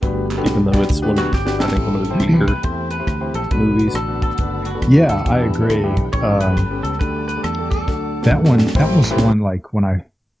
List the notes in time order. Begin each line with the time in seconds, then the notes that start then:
Already playing: D4 G4
0.02 G1 G2 A3 B3 D4 F#4 G4 B4, kick, closed hi-hat
0.31 clap, closed hi-hat
0.37 B3 D4 F#4 G4 A4
0.45 B1, snare, closed hi-hat
0.72 B3 D4 F#4 G4 D5, kick, clap, closed hi-hat
0.82 snare
0.89 D2, kick, closed hi-hat
1.02 B3 D4 F#4 G4 B4
1.16 F#3 A3 B3 F#4, clap, closed hi-hat
1.32 G1 G4, kick, snare
1.45 B3 D4 F#4 G4 B4, snare
1.60 A4, snare, clap
1.68 snare
1.75 A1 A2 E3 A3 C4 E4 G4 A4 E5 G5 A5, kick, crash
2.05 closed hi-hat
2.10 C4 E4 G4 C5
2.20 C2, cross-stick, closed hi-hat
2.33 C4 E4 G4 B4
2.48 B4, kick, closed hi-hat
2.63 E2 C4 E4 G4 A4 C5, kick, closed hi-hat
2.91 B4, closed hi-hat
3.00 C4 E4 G4 C5
3.07 D2, kick, cross-stick, closed hi-hat
3.21 C4 E4 G4 C5
3.34 A#1 A4, closed hi-hat
3.43 cross-stick
3.51 B1 B2 D3 A3 B3 D4 F#4 A4 B4 D5 F#5 A5 B5, kick, closed hi-hat
3.79 closed hi-hat
3.87 B3 D4 F#4 B4
3.94 A1 A4, cross-stick, closed hi-hat
4.08 B3 D4 F#4 B4
4.22 A4, kick, closed hi-hat
4.30 cross-stick
4.38 F#1 B3 D4 F#4 B4, kick, closed hi-hat
4.65 F#4, closed hi-hat
4.74 B3 D4 F#4 A4
4.82 E2, kick, cross-stick, closed hi-hat
4.96 B3 D4 F#4 B4
5.09 D2 A4, closed hi-hat
5.18 cross-stick
5.26 E2 E3 B3 D4 E4 G4 E5 G5, kick, closed hi-hat
5.54 closed hi-hat
5.62 B3 D4 E4 A4
5.69 D2, cross-stick, closed hi-hat
5.83 B3 D4 E4 G4
5.97 B1, kick, closed hi-hat
6.13 A1 A2 G3 B3 C#4 G4 A4 C#5 A5 B5, kick, closed hi-hat
6.41 B4, closed hi-hat
6.49 B3 C#4 G4 B4
6.57 G1, kick, cross-stick, closed hi-hat
6.70 B3 C#4 G4 A4
6.83 C#2 A4, closed hi-hat
6.93 cross-stick
6.99 D2 D3 A3 D4 G4 A4 B4 D5 D6, kick, closed hi-hat
7.28 B4, closed hi-hat
7.37 A3 D4 G4 A4
7.43 E2 A4, cross-stick, closed hi-hat
7.58 A3 D4 G4 A4
7.71 A4, kick, closed hi-hat
7.88 D2 D3 F#3 A3 D4 F#4 A4 F#5, kick, snare
8.22 A3 D4 F#4 A4, snare
8.31 F#2, kick
8.45 A3 D4 F#4 A4, snare
8.58 snare
8.67 snare
8.75 A1 A2 G3 C4 E4 G4 A4 C5, kick, crash
9.03 clap, closed hi-hat
9.10 C4 E4 G4 A4 B4
9.18 C2, snare, closed hi-hat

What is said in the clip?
even though it's one of I think one of his weaker movies. Yeah, I agree. Um, that one, that was one like when I,